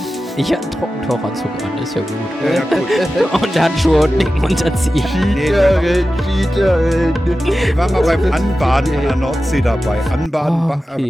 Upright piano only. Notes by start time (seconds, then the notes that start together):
0.03 F#4
0.27 E4
0.39 D4
0.63 C#4
0.75 C#4
0.99 C#4
1.23 D4
1.35 C#4
1.59 E4
1.72 C#4
1.96 F#4
2.20 E4
2.32 D4
2.57 C#4
2.69 C#4
2.93 C#4
3.18 D4
3.30 C#4
3.54 E4
3.66 C#4
3.90 F#4
4.15 E4
4.27 D4
4.51 B3
4.62 B3
4.87 B3
5.10 C#4
5.22 B3
5.47 D4
5.59 B3
5.83 F#4
6.08 E4
6.19 D4
6.44 B3
6.56 B3
6.80 B3
7.03 C#4
7.15 B3
7.40 D4
7.52 B3
7.77 F#4
8.01 E4
8.13 C#4
8.37 B3
8.49 B3
8.74 B3
8.97 C#4
9.10 B3
9.34 C#4
9.46 B3
9.71 F#4
9.95 E4
10.06 C#4